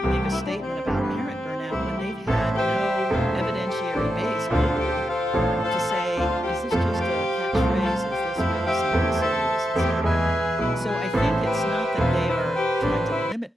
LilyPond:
<<
  \new Staff \with { instrumentName = "Bandoneon" } { \time 4/4 \key c \major \tempo 4 = 108 << { g''8 e''16 d''16 c''8 b'32 c''32 b'16 c''4 e''8 g''8 | \key a \minor a''8 g''4 f''8 e''8 g''8 d''8 e''8 | f''8 g''8 f''4 a''8 a''8 f''8 g''8 | a''16. a''32 g''4 f''8 a''8 g''8 e''8 g''8~ |
g''8 a''4 g''8 gis''4 e''8 gis''8 | a''8 g''4 f''8 e''8 g''8 d''8 e''8 | } \\ { r1 | <c'' e''>8 <c'' e''>4. <a' c''>2 | <a' c''>4 <a' c''>4 <c'' f''>2 | <c'' f''>8 c''4. <c'' f''>4. <c'' e''>8~ |
<c'' e''>8 <c'' e''>4. <b' e''>2 | <c'' e''>8 <b' c''>4. <b' c''>2 | } >> }
  \new Staff \with { instrumentName = "Violin" } { \time 4/4 \key c \major g'8 e'16 d'16 c'8 b32 c'32 b16 c'4 e'8 g'8 | \key a \minor a'8 g'4 f'8 e'8 g'8 d'8 e'8 | f'8 g'8 f'4 a'8 a'8 f'8 g'8 | a'16. a'32 g'4 f'8 a'8 g'8 e'8 g'8~ |
g'8 a'4 g'8 gis'4 e'8 gis'8 | a'8 g'4 f'8 e'8 g'8 d'8 e'8 | }
  \new Staff \with { instrumentName = "Grand piano" } { \time 4/4 \key c \major <c, c e a c' g'>8 r4 <g,, g, e a c' g'>8 r4 <c, c e a c' g'>8 r8 | \key a \minor <a,, a, e a c' a'>8 r4 <e,, e, e a c' a'>8 r4 <a,, a, e a c' a'>8 r8 | <d, d f c' d' a'>8 r4 <a,, a, f c' d' a'>8 r4 <d, d f c' d' a'>8 r8 | <f, f a c' a'>8 r4 <c, c f a c' a'>8 r4 <f, f a c' a'>8 r8 |
<e, e a c' a'>8 r4 <e, e a c' a'>8 <e, e gis b gis'>8 r8 <b,, b, e gis b gis'>8 r8 | <a,, a, e b c' a'>8 r4 <e,, e, e b c' a'>8 r4 <a,, a, e b c' a'>8 r8 | }
  \new Staff \with { instrumentName = "Double bass" } { \clef bass \time 4/4 \key c \major c,8 r4 g,,8 r4 c,8 r8 | \key a \minor a,,8 r4 e,,8 r4 a,,8 r8 | d,8 r4 a,,8 r4 d,8 r8 | f,8 r4 c,8 r4 f,8 r8 |
e,8 r4 e,8 e,8 r8 b,,8 r8 | a,,8 r4 e,,8 r4 a,,8 r8 | }
>>